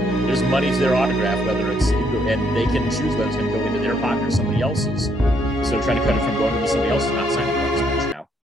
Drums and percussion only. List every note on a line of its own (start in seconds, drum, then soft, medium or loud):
1.81 taiko medium
2.66 taiko medium
4.35 taiko low-mid medium
4.56 taiko mid medium
4.77 taiko mid medium
4.98 taiko low medium
5.20 taiko medium
6.05 taiko medium